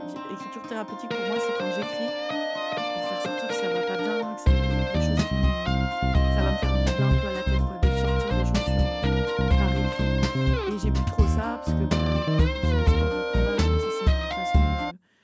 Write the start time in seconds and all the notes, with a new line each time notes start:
Already playing: C4 D#4 F4
0.16 C4
0.40 C4
0.64 D#4
0.88 F4
1.11 A#3 A#4
1.36 C4
1.60 D4 C5
1.83 A#3 D5
2.08 A#3
2.30 D4 D#5
2.55 F4
2.72 D#5
2.78 A#3 D5
3.03 C4
3.26 D4 C5
3.50 A#3 A#4
3.75 A#3
3.99 D4
4.22 F4
4.46 C2 C4 C5, kick, closed hi-hat
4.70 D4, closed hi-hat
4.94 D#2 D#4 D5, closed hi-hat
5.18 C4 D#5, snare, closed hi-hat
5.31 C2
5.43 C4, kick, closed hi-hat
5.66 C2 D#4 F5, closed hi-hat
5.91 F4, closed hi-hat
6.02 C2
6.15 C2 C4 D#5, kick, closed hi-hat
6.39 D4, closed hi-hat
6.62 C2 D#4 D5, closed hi-hat
6.87 C4 C5, snare, closed hi-hat
6.99 C3
7.11 C4, kick, closed hi-hat
7.34 D#4, snare, closed hi-hat
7.46 C2
7.58 F4, closed hi-hat
7.83 C2 A#3 A#4, kick, closed hi-hat
8.06 C4, closed hi-hat
8.31 A#1 D4 C5, closed hi-hat
8.54 A#3 D5, snare, closed hi-hat
8.67 C2
8.78 A#3, kick, snare, closed hi-hat
9.02 C2 D4 A#4, closed hi-hat
9.27 F4, snare, closed hi-hat
9.39 C2
9.51 C2 C4 C5, kick, closed hi-hat
9.75 D4, closed hi-hat
9.99 C2 D#4, snare, closed hi-hat
10.23 C4, snare, closed hi-hat
10.35 C3
10.47 C4, kick, closed hi-hat
10.71 D#4, closed hi-hat
10.83 C2
10.95 F4, snare
11.07 floor tom
11.18 D#2 C4, kick, crash
11.43 D4, closed hi-hat
11.66 D#2 D#4, closed hi-hat
11.91 D#2 C4 D5, snare, closed hi-hat
12.15 C4, closed hi-hat
12.27 D#3
12.38 D#4 C5, kick, closed hi-hat
12.63 D#2 F4, closed hi-hat
12.86 D#2 C4 A#4, kick, closed hi-hat
13.10 D4, closed hi-hat
13.34 A#1 D#4, closed hi-hat
13.58 D#2 C4 A4, snare, closed hi-hat
13.82 C4, closed hi-hat
14.06 D#4 D#5, kick, closed hi-hat
14.30 F4 F5, closed hi-hat
14.54 D2 C4, kick, closed hi-hat
14.78 D4, closed hi-hat